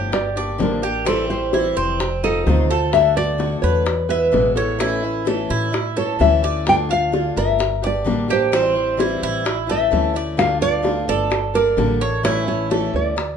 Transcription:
Already playing: G1 D3 F3 A3 D4 E4 G4 C#5
0.12 D5, muted steel-string acoustic guitar stroke, high bongo
0.36 A#3 D4 G4 D5, high bongo
0.58 A1 D3 F3 A#3 D4 G4 A#4, high bongo, low bongo
0.82 A#3 D4 G4, high bongo
1.05 E3 G3 C4 E4 A4, high bongo
1.29 G3 C4 E4 C5
1.53 E3 G3 C4 E4, high bongo
1.76 F1 C4, high bongo
2.00 muted steel-string acoustic guitar stroke, high bongo
2.24 A3 C4 D#4 F4 A4, high bongo
2.46 D2 C3 D#3 A3 C4 F4 C5, high bongo, low bongo
2.70 A3 C4 F4 A4, high bongo
2.93 D3 A3 D4 F#4 E5, high bongo
3.16 A3 D4 F#4 D5
3.38 D3 A3 D4 F#4, high bongo
3.62 E2 B4 C#5, high bongo
3.86 muted steel-string acoustic guitar stroke, high bongo
4.09 G#3 B3 E4 B4 E5, high bongo
4.32 A1 B2 E3 G#3 B3 E4, high bongo, low bongo
4.56 G#3 B3 E4 A4 C#5, high bongo
4.79 E3 A3 C#4 E4, high bongo
5.03 A3 C#4 E4
5.25 E3 A3 C#4 E4 A4, high bongo
5.50 A2 E4, high bongo
5.72 muted steel-string acoustic guitar stroke, high bongo
5.96 A3 C#4 E4 A4 C#5, high bongo
6.19 D2 E3 A3 C#4 E4 E5, high bongo, low bongo
6.43 A3 C#4 E4 D5, high bongo
6.66 D3 A3 D4 F4 G5, high bongo
6.89 A3 D4 F4 F5
7.12 D3 A3 D4 F4, high bongo
7.37 G1 A#4 E5, high bongo
7.59 muted steel-string acoustic guitar stroke, high bongo
7.82 A#3 D4 G4 D5, high bongo
7.87 D5
8.04 A1 D3 G3 A#3 D4 G4, high bongo, low bongo
8.28 A#3 D4 G4, high bongo
8.32 C5
8.52 E3 G3 C4 E4, high bongo
8.75 G3 C4 E4
8.97 E3 G3 C4 E4, high bongo
9.23 A1 E4, high bongo
9.45 muted steel-string acoustic guitar stroke, high bongo
9.67 A3 C#4 E4 A4 E5, high bongo
9.91 D2 E3 A3 C#4 E4, high bongo, low bongo
10.13 A3 C#4 E4 D5, high bongo
10.37 D3 A3 D4 F4 F5, high bongo
10.61 A3 D4 F4 D5 F5
10.82 D3 A3 D4 F4, high bongo
11.08 G1 A4 D5, high bongo
11.30 muted steel-string acoustic guitar stroke, high bongo
11.54 A#3 D4 A4 A#4 D5, high bongo
11.77 A1 D3 G3 A#3 D4 A4, high bongo, low bongo
12.01 A#3 D4 A4 C#5, high bongo
12.23 E3 A3 C#4 E4 C#5, high bongo
12.47 A3 C#4 E4 C#5
12.70 E3 A3 C#4 E4 A4, high bongo
12.94 D2 D5, high bongo
13.16 muted steel-string acoustic guitar stroke, high bongo

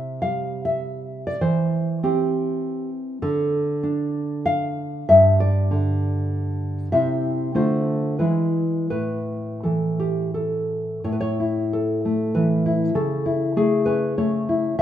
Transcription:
Already playing: C3 E5
0.22 G3 F5
0.65 E5
1.27 D5
1.41 E3 C5
2.03 C4 G4
3.22 D3 A4
3.83 D4
4.46 F5
5.09 G2 E5
5.40 D5
5.71 D3
6.92 C3 C4 E4 E5
7.55 D3 A3 F4 C5
8.19 E3 G#3 E4 B4
8.90 A2 B4
9.63 E3 A4
9.99 G4
10.34 A4
11.04 A2 C#5
11.12 B4
11.21 C#5
11.40 E4
11.73 A4
12.05 A3
12.35 E3 B4
12.66 E4
12.95 C#3 A4
13.26 E4
13.56 A3 G#4
13.86 C#4 B4
14.18 A3 C#5
14.49 E4

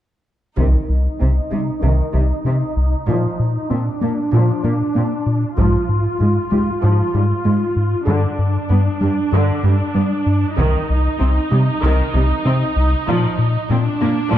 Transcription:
0.57 C2 C3 D#3 D#4, taiko
0.89 C2
1.20 C2 C3 C4
1.51 C3 G3
1.83 C2 C3 D#3
2.14 C2 C3 G3
2.45 C3 C4
2.76 C2
3.08 A#2 F3
3.39 A#2
3.70 A#2 C4 D4
4.01 A#2 A#3
4.33 A#2 F3
4.64 A#2 A#3
4.95 A#2 A#3 C4
5.26 A#2
5.58 G#2 F3 F4, taiko
5.89 G#2
6.20 G#2 G#3
6.52 G#2 G#3 G4, taiko
6.82 G#2 F3
7.13 G#2 G3
7.45 G#2 G#3
7.76 G#2
8.07 G2 D3 D4
8.39 G2
8.70 G2 B3
9.01 G2 G3
9.32 G2 D3
9.63 G2 G3
9.95 G2 G3 B3
10.26 G2
10.58 C2 C3 D#3 D#4, taiko
10.90 C2
11.20 C2 C3 C4
11.52 C3 G3
11.82 C2 C3 D#3
12.14 C2 C3 G3
12.45 C3 C4
12.76 C2
13.08 A#2 F3
13.38 A#2
13.70 A#2 C4 D4
14.01 A#2 A#3
14.33 A#2 F3

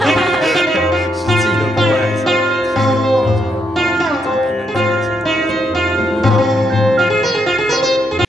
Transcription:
Already playing: C2 F2 C3
0.02 D#4, tabla na
0.13 C2 F4, tabla ke
0.27 F4, tabla na
0.41 D#4
0.55 F4
0.67 D#4
0.76 F2, tabla na
0.92 F4
1.27 F4, tabla na, tabla ge
1.35 C3
1.52 C5, tabla ge
1.77 E4, tabla na, tabla ge
1.92 D#4
1.97 C3
2.01 C5, tabla ge
2.26 F4, tabla na
2.50 C5
2.60 C2
2.76 C4, tabla na, tabla ge
3.03 C5
3.21 F2 A#3
3.26 C5, tabla tin, tabla ge
3.76 F4, tabla te
3.82 C3
4.00 C4, tabla te
4.25 C5, tabla na
4.41 C3
4.68 G#4
4.75 F4, tabla na, tabla ge
5.05 C2
5.24 D#4, tabla te
5.37 tabla te
5.49 C5, tabla ke
5.62 tabla te
5.68 F2
5.74 F4, tabla te
5.87 tabla te
5.98 C5, tabla ke
6.12 tabla te
6.23 C3 C4, tabla na, tabla ge
6.30 A#3
6.38 C4
6.72 C5, tabla tin, tabla ge
6.90 C3
6.99 F4
7.10 G#4
7.22 A#4, tabla na
7.35 G#4
7.46 F4
7.51 C2
7.58 G#4
7.69 A#4, tabla na
7.83 C5
8.11 F2 G#4
8.19 F4 C5, tabla na, tabla ge

